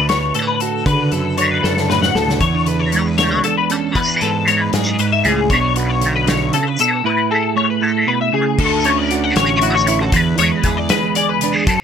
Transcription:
0.00 0.31 D2 medium
0.00 0.85 D3 medium
0.00 1.37 D4 medium
0.09 0.86 B4 medium
0.09 0.35 C#5 medium
0.09 snare medium
0.09 closed hi-hat medium
0.34 0.83 A2 medium
0.34 0.47 A4 medium
0.34 closed hi-hat medium
0.47 0.60 B4 medium
0.60 2.16 F#4 medium
0.60 0.86 A4 medium
0.60 closed hi-hat medium
0.86 1.10 D3 medium
0.86 2.92 D3 medium
0.86 1.12 B4 medium
0.86 kick medium
0.86 closed hi-hat medium
1.12 1.61 F#2 medium
1.12 1.38 A4 medium
1.12 1.62 B4 soft
1.12 closed hi-hat medium
1.37 2.44 D4 medium
1.37 1.50 C#5 medium
1.37 closed hi-hat medium
1.51 1.64 B4 medium
1.63 2.12 F#2 medium
1.63 1.90 A4 medium
1.63 2.68 B4 medium
1.63 snare soft
1.77 snare soft
1.89 2.38 A2 medium
1.89 2.02 B4 medium
1.89 snare medium
2.02 2.15 F#5 medium
2.02 snare medium
2.15 2.39 D2 medium
2.15 2.41 F#4 soft
2.15 2.41 A4 medium
2.15 snare medium
2.29 snare medium
2.41 3.40 E2 medium
2.41 3.44 E2 medium
2.41 2.54 B3 soft
2.41 2.67 C#5 medium
2.41 kick medium
2.41 closed hi-hat medium
2.54 3.19 D4 medium
2.66 2.80 B4 medium
2.66 4.23 B4 medium
2.66 closed hi-hat medium
2.80 3.06 C#5 medium
2.92 3.93 G#3 soft
2.92 closed hi-hat medium
3.06 3.17 B4 medium
3.18 3.96 D4 medium
3.18 3.44 C#5 medium
3.18 snare medium
3.18 closed hi-hat medium
3.44 3.94 E2 medium
3.44 3.57 A4 medium
3.44 closed hi-hat medium
3.58 3.70 B4 medium
3.70 3.93 C#4 soft
3.70 3.95 A4 medium
3.70 closed hi-hat medium
3.95 4.73 E2 medium
3.95 4.20 E3 medium
3.95 4.08 B3 soft
3.95 4.21 B4 medium
3.95 kick medium
3.95 closed hi-hat medium
4.08 5.50 D4 soft
4.21 4.70 G#2 medium
4.21 4.47 A4 medium
4.21 5.76 B4 soft
4.21 closed hi-hat soft
4.48 5.47 G#3 medium
4.48 4.61 C#5 medium
4.48 closed hi-hat medium
4.61 4.74 B4 medium
4.73 4.99 F#2 medium
4.73 5.22 G#2 medium
4.73 4.99 G#4 medium
4.73 snare medium
4.73 closed hi-hat medium
4.99 5.25 G#2 medium
4.99 5.12 B4 medium
4.99 closed hi-hat medium
5.12 5.25 E5 medium
5.25 5.49 C#2 medium
5.25 5.50 A2 medium
5.25 5.51 G#4 medium
5.25 closed hi-hat medium
5.50 6.49 B1 medium
5.50 6.02 B2 medium
5.50 7.02 D4 soft
5.50 5.77 C#5 medium
5.50 kick loud
5.50 closed hi-hat medium
5.76 7.02 F#4 medium
5.76 5.90 B4 medium
5.76 closed hi-hat medium
5.90 6.15 C#5 medium
6.01 6.25 D3 medium
6.01 closed hi-hat medium
6.16 6.28 B4 medium
6.26 6.53 D3 medium
6.26 6.53 C#5 medium
6.26 snare medium
6.26 closed hi-hat medium
6.53 6.79 C#3 medium
6.53 6.67 A4 medium
6.53 closed hi-hat medium
6.67 6.79 B4 medium
6.79 7.04 B2 medium
6.79 7.05 A4 medium
6.79 closed hi-hat medium
7.04 7.80 A2 medium
7.04 8.56 E4 medium
7.04 7.31 B4 medium
7.31 8.56 G#4 soft
7.31 7.56 A4 medium
7.56 8.56 A3 medium
7.56 7.69 C#5 medium
7.70 7.82 B4 medium
7.82 8.06 A2 medium
7.82 8.08 A4 medium
8.07 8.32 B2 medium
8.07 8.21 B4 medium
8.21 8.34 E5 medium
8.32 8.59 C#3 medium
8.32 8.59 G#4 medium
8.58 9.32 D2 medium
8.58 11.67 D3 medium
8.58 8.85 A4 medium
8.58 kick loud
8.58 crash loud
8.84 9.36 C#4 medium
8.84 8.98 C#5 medium
8.84 closed hi-hat medium
8.98 9.24 D5 medium
9.11 9.62 F#4 soft
9.11 closed hi-hat medium
9.24 9.36 F#5 medium
9.36 10.09 A1 loud
9.36 10.11 C#4 medium
9.36 9.62 C#5 medium
9.36 snare loud
9.36 closed hi-hat medium
9.62 9.76 E4 medium
9.62 9.75 F#4 medium
9.62 closed hi-hat medium
9.75 9.88 F#4 soft
9.75 10.00 C#5 medium
9.87 10.01 E4 medium
9.87 closed hi-hat medium
10.00 10.14 F#4 medium
10.00 10.13 A4 medium
10.12 10.37 E2 medium
10.12 11.67 E2 medium
10.12 10.38 B4 medium
10.12 kick loud
10.12 closed hi-hat medium
10.38 10.51 E2 medium
10.38 10.90 G#3 medium
10.38 10.51 C#5 medium
10.38 closed hi-hat medium
10.51 10.77 B4 medium
10.64 10.88 E2 loud
10.64 11.17 G#4 medium
10.64 kick medium
10.64 closed hi-hat medium
10.77 10.90 D5 medium
10.89 11.65 G#3 medium
10.89 11.16 B4 medium
10.89 snare loud
10.89 closed hi-hat medium
11.15 11.65 G#4 medium
11.15 11.29 D5 medium
11.15 closed hi-hat medium
11.29 11.55 B4 medium
11.41 11.65 D4 medium
11.41 closed hi-hat medium
11.55 11.67 G#4 medium
11.67 11.80 F#2 loud
11.67 11.80 F#2 medium
11.67 11.80 A4 medium
11.67 kick loud
11.67 closed hi-hat medium

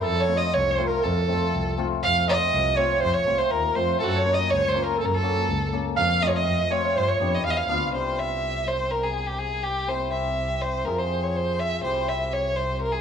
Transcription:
0.02 0.35 F2 medium
0.02 0.34 A4 medium
0.02 0.21 A4 medium
0.20 0.39 C#5 medium
0.28 0.41 A3 medium
0.28 0.42 C4 medium
0.28 0.42 F4 medium
0.36 0.53 D#5 medium
0.36 0.55 D#5 medium
0.53 0.70 C2 medium
0.53 0.89 C#5 medium
0.53 0.72 C#5 medium
0.71 0.86 C5 medium
0.78 0.91 A3 medium
0.78 0.91 C4 medium
0.78 0.92 F4 medium
0.86 1.05 A#4 medium
1.04 1.34 F2 loud
1.04 1.78 A4 medium
1.28 1.41 A3 soft
1.28 1.41 C4 medium
1.28 1.42 F4 medium
1.54 1.69 C2 medium
1.77 1.91 A3 medium
1.77 1.91 C4 medium
1.77 1.91 F4 medium
2.04 2.33 F2 medium
2.04 2.27 F5 loud
2.04 2.29 F5 loud
2.27 2.40 A3 medium
2.27 2.40 C4 medium
2.27 2.41 F4 medium
2.27 2.77 D#5 medium
2.27 2.79 D#5 loud
2.53 2.68 C2 medium
2.76 2.90 A3 medium
2.76 2.90 C4 medium
2.76 2.90 F4 medium
2.76 3.02 C#5 medium
3.01 3.18 F2 medium
3.01 3.16 C5 medium
3.01 3.15 C5 medium
3.14 3.40 C#5 medium
3.26 3.50 C2 medium
3.26 3.39 A3 medium
3.26 3.39 C4 medium
3.26 3.40 F4 medium
3.38 3.52 C5 medium
3.38 3.53 C5 medium
3.51 3.75 D#2 medium
3.51 3.77 A#4 medium
3.75 3.99 F2 medium
3.75 3.88 A3 medium
3.75 3.89 C4 medium
3.75 3.89 F4 medium
3.75 3.99 C5 medium
3.75 4.00 C5 medium
4.00 4.31 F#2 medium
4.00 4.11 F#4 medium
4.00 4.05 A4 medium
4.00 4.07 A4 medium
4.08 4.15 A4 medium
4.08 4.19 A4 medium
4.15 4.32 C#5 medium
4.15 4.36 C#5 medium
4.25 4.38 A#3 medium
4.25 4.38 C#4 soft
4.25 4.38 F#4 medium
4.33 4.49 D#5 medium
4.33 4.52 D#5 medium
4.49 4.66 C#2 medium
4.49 4.58 C#5 medium
4.49 4.70 C#5 loud
4.57 4.64 C5 medium
4.63 4.84 C#5 medium
4.69 4.85 C5 medium
4.74 4.87 A#3 medium
4.74 4.87 C#4 medium
4.74 4.87 F4 medium
4.83 4.97 A#4 medium
4.83 5.00 A#4 medium
4.98 5.29 F#2 medium
4.98 5.12 A4 medium
4.98 5.06 A4 medium
5.05 5.15 A#4 medium
5.14 5.69 A4 medium
5.14 5.73 A4 medium
5.23 5.36 A#3 medium
5.23 5.36 C#4 medium
5.23 5.36 F#4 medium
5.49 5.63 C#2 medium
5.73 5.85 A#3 medium
5.73 5.85 C#4 medium
5.73 5.86 A4 medium
5.96 6.27 F2 loud
5.96 6.20 F5 loud
5.96 6.24 F5 loud
6.22 6.34 A3 medium
6.22 6.35 C4 soft
6.22 6.35 F4 medium
6.22 6.35 D#5 medium
6.22 6.29 D#5 loud
6.28 6.37 C#5 medium
6.36 6.68 D#5 medium
6.36 6.73 D#5 medium
6.47 6.61 F2 medium
6.70 6.83 A3 medium
6.70 6.83 C4 medium
6.70 6.84 F4 medium
6.70 6.97 C#5 medium
6.70 6.99 C#5 medium
6.95 7.10 G2 medium
6.95 7.07 C5 medium
6.95 7.10 C5 loud
7.07 7.46 C#5 medium
7.07 7.36 C#5 medium
7.20 7.42 F2 medium
7.20 7.32 B3 medium
7.20 7.33 D4 soft
7.20 7.33 G4 medium
7.34 7.45 D#5 medium
7.44 7.66 E2 medium
7.44 7.57 F5 medium
7.44 7.52 F5 medium
7.50 7.58 D#5 medium
7.57 7.68 F5 medium
7.68 7.91 D2 medium
7.68 7.81 B3 medium
7.68 7.81 D4 medium
7.68 7.82 F4 medium
7.68 7.91 F5 medium
7.68 7.92 F5 medium
7.92 9.88 C2 medium
7.92 9.87 C4 medium
7.92 9.88 E4 soft
7.92 9.90 G4 medium
7.92 8.20 C5 medium
8.19 8.69 E5 medium
8.68 8.93 C5 medium
8.91 9.05 A#4 medium
9.03 9.28 G#4 medium
9.27 9.40 G4 medium
9.39 9.65 G#4 medium
9.63 9.90 G4 medium
9.88 10.88 C2 medium
9.88 10.84 C4 medium
9.88 10.92 E4 soft
9.88 10.93 G4 medium
9.88 10.12 C5 medium
10.13 10.63 E5 medium
10.61 10.87 C5 medium
10.85 11.85 F2 medium
10.85 11.81 C4 medium
10.85 11.89 F4 soft
10.85 11.91 G#4 medium
10.85 11.00 A#4 medium
10.98 11.25 C5 medium
11.23 11.38 C#5 medium
11.36 11.61 C5 medium
11.59 11.83 E5 medium
11.82 13.01 C2 medium
11.82 13.01 C4 medium
11.82 13.01 E4 soft
11.82 13.01 G4 medium
11.82 12.10 C5 medium
12.08 12.34 E5 medium
12.33 12.57 C#5 medium
12.56 12.80 C5 medium
12.81 12.94 A#4 medium
12.92 13.01 G#4 medium

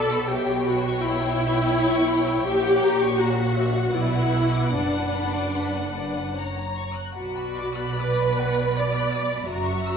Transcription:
0.00 2.42 B1 soft
0.00 2.42 B2 medium
0.00 0.30 A4 medium
0.00 0.27 D5 medium
0.00 0.26 B5 medium
0.00 0.11 D6 soft
0.12 0.30 B5 soft
0.30 0.67 G4 medium
0.30 3.96 C#5 medium
0.30 0.47 E5 soft
0.30 3.16 G5 medium
0.48 0.66 G5 soft
0.66 1.02 F#4 medium
0.66 0.84 B5 soft
0.84 1.02 C#6 soft
1.02 2.46 E4 medium
1.02 1.20 B5 medium
1.21 1.38 G5 soft
1.38 1.56 E5 medium
1.55 1.73 G5 soft
1.74 1.92 B5 soft
1.91 2.09 C#6 soft
2.09 2.27 B5 soft
2.28 2.46 G5 medium
2.45 3.93 A#1 medium
2.45 3.93 A#2 medium
2.45 3.19 G4 medium
2.45 2.63 E5 medium
2.64 2.83 F#5 medium
2.84 3.02 A#5 soft
3.02 3.21 C#6 soft
3.20 3.96 F#4 medium
3.20 6.37 F#5 medium
3.20 3.39 A#5 medium
3.39 3.58 F#5 soft
3.57 3.76 E5 soft
3.76 3.96 F#5 soft
3.95 4.74 B1 medium
3.95 4.74 B2 medium
3.95 4.75 E4 medium
3.95 6.33 B4 soft
3.95 4.13 D5 soft
4.14 4.34 F#5 soft
4.34 4.55 B5 soft
4.55 4.75 D6 soft
4.75 6.96 F#1 soft
4.75 6.96 F#2 medium
4.75 6.34 D4 medium
4.75 4.94 D5 soft
4.95 5.16 F#5 soft
5.15 5.36 B5 soft
5.34 5.55 D6 soft
5.54 5.76 B5 soft
5.75 5.96 F#5 soft
5.95 6.17 D5 soft
6.16 6.35 F#5 soft
6.36 6.95 C#5 soft
6.36 6.55 F#5 soft
6.36 6.97 A#5 soft
6.57 6.77 A#5 soft
6.78 6.97 C#6 soft
6.96 7.16 F#6 soft
7.16 9.45 B1 soft
7.16 9.46 B2 soft
7.16 7.96 F#4 medium
7.16 9.45 D5 soft
7.16 7.35 F#5 soft
7.16 9.45 B5 soft
7.37 7.58 B5 soft
7.57 7.79 D6 soft
7.78 7.99 F#6 soft
7.99 8.76 B4 medium
7.99 8.19 D6 soft
8.18 8.38 B5 soft
8.39 8.58 F#5 soft
8.58 8.77 B5 soft
8.76 9.49 D5 medium
8.76 8.95 D6 soft
8.96 9.14 F#6 soft
9.13 9.31 D6 soft
9.32 9.50 B5 soft
9.49 9.97 F#1 soft
9.49 9.97 F#2 soft
9.49 9.97 F#4 medium
9.49 9.97 E5 soft
9.49 9.66 A#5 soft
9.49 9.97 A#5 soft
9.66 9.85 C#6 soft
9.85 9.97 E6 soft

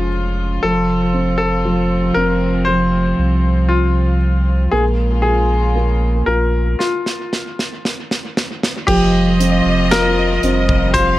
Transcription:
0.00 0.59 F1 medium
0.00 0.59 C#3 medium
0.00 0.59 F3 soft
0.00 0.59 G#3 soft
0.00 0.66 C#4 soft
0.00 0.66 F4 medium
0.00 4.68 F4 medium
0.62 2.12 F1 medium
0.62 4.68 C3 medium
0.62 4.68 F3 medium
0.62 1.64 F3 medium
0.62 4.68 C4 medium
0.62 1.36 A4 medium
1.14 2.15 C4 soft
1.38 2.17 A4 medium
1.65 2.66 F3 soft
2.14 3.14 F1 medium
2.14 4.17 C4 soft
2.14 2.68 A#4 medium
2.65 4.68 F3 soft
2.65 3.72 C5 medium
3.19 4.68 C2 medium
3.69 4.75 F4 medium
4.71 6.23 A#1 medium
4.71 6.77 C#3 medium
4.71 6.77 G#3 soft
4.71 6.77 A#3 soft
4.71 5.74 A#3 medium
4.71 6.77 F4 medium
4.71 4.83 G#4 medium
5.22 6.26 F4 soft
5.22 6.29 G#4 medium
5.76 6.76 A#3 soft
6.26 6.76 A#1 medium
6.26 6.78 F4 soft
6.26 6.80 A#4 medium
6.79 7.80 F4 medium
6.79 snare soft
7.06 snare soft
7.33 snare soft
7.59 snare soft
7.85 snare medium
8.11 snare medium
8.37 snare medium
8.63 snare medium
8.87 9.62 F1 medium
8.87 11.19 C3 medium
8.87 11.19 F3 medium
8.87 11.19 G3 medium
8.87 10.93 F4 medium
8.87 9.94 G4 medium
8.87 10.91 D#5 medium
8.87 kick loud
8.87 crash medium
9.40 10.42 C4 soft
9.40 closed hi-hat medium
9.66 10.39 F1 medium
9.91 10.93 F4 medium
9.91 10.98 A#4 medium
9.91 snare loud
9.91 closed hi-hat medium
10.43 11.19 F1 loud
10.43 11.19 C4 medium
10.43 closed hi-hat medium
10.69 kick medium
10.94 11.19 F4 medium
10.94 11.19 G4 medium
10.94 11.19 C5 medium
10.94 11.19 F5 medium
10.94 kick medium
10.94 closed hi-hat medium

